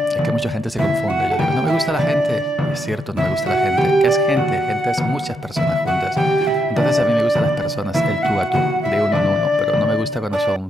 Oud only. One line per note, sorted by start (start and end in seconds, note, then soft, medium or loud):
0.00 0.45 D4 medium
0.78 1.09 E4 medium
1.10 1.31 F#4 medium
1.31 1.39 A4 medium
1.39 1.69 G4 medium
1.70 2.00 E4 medium
1.98 2.84 D4 medium
3.17 3.46 E4 medium
3.46 3.77 F#4 medium
3.78 4.09 G4 medium
4.07 4.38 D4 medium
4.37 5.23 F#4 medium
5.56 5.87 E4 medium
5.88 6.17 F#4 medium
6.17 6.38 G4 medium
6.41 6.47 F#4 medium
6.47 6.77 E4 medium
6.78 7.35 D4 medium
7.36 7.63 D4 medium
7.96 8.24 E4 medium
8.25 8.52 F#4 medium
8.53 8.85 F#4 medium
8.85 9.15 E4 medium
9.15 9.99 D4 medium
10.33 10.56 D4 medium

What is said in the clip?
es que mucha gente se confunde. Yo digo, no me gusta la gente. Y es cierto, no me gusta la gente. ¿Qué es gente? Gente es muchas personas juntas. Entonces a mí me gustan las personas, el tú a tú, de uno en uno. Pero no me gusta cuando son